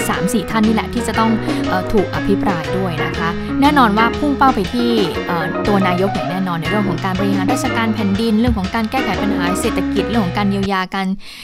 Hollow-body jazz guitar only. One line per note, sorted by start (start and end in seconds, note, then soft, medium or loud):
0.00 0.15 A#3 medium
0.00 0.15 A#4 medium
0.17 0.48 B3 medium
0.17 0.48 B4 loud
0.49 0.65 D#3 medium
0.49 0.65 D#4 medium
0.67 0.98 F#3 medium
0.67 0.98 F#4 medium
0.99 1.15 A#3 medium
0.99 1.15 A#4 medium
1.16 1.48 B3 medium
1.16 1.48 B4 medium
1.49 1.65 C#4 medium
1.49 1.65 C#5 medium
1.67 1.98 D#4 medium
1.67 1.98 D#5 loud
1.98 2.15 C4 medium
1.98 2.14 C5 medium
2.16 2.48 C#4 medium
2.16 2.48 C#5 loud
2.48 2.65 C4 medium
2.48 2.64 C5 medium
2.68 2.99 B3 medium
2.68 2.98 B4 medium
2.99 3.15 A#3 medium
2.99 3.15 A#4 loud
3.17 3.48 G#3 medium
3.17 3.48 G#4 medium
3.49 3.65 C#3 medium
3.49 3.64 C#4 medium
3.66 3.98 F3 medium
3.66 3.98 F4 medium
3.98 4.45 G#3 medium
3.98 4.45 G#4 medium
4.79 4.90 F4 medium
4.90 5.05 F#4 medium
5.05 5.13 A4 medium
5.17 5.29 A#4 medium
5.29 5.40 B4 medium
5.41 5.52 C#5 loud
5.55 5.63 D#5 loud
5.68 5.81 C#5 medium
5.81 5.97 D#5 medium
5.91 6.03 F5 loud
6.07 6.15 F#5 loud
6.19 6.33 F5 medium
6.29 6.40 C#5 medium
7.19 7.49 C#4 medium
7.19 7.49 C#5 medium
7.51 7.66 D#4 medium
7.51 7.66 D#5 loud
7.69 7.99 D4 medium
7.69 7.99 D5 medium
8.00 8.46 A#3 medium
8.00 8.45 A#4 medium
9.18 9.48 C#4 medium
9.18 9.48 C#5 medium
9.49 9.64 D#4 medium
9.49 9.64 D#5 medium
9.67 9.98 C#4 medium
9.67 9.98 C#5 medium
9.99 10.45 B3 medium
9.99 10.45 B4 medium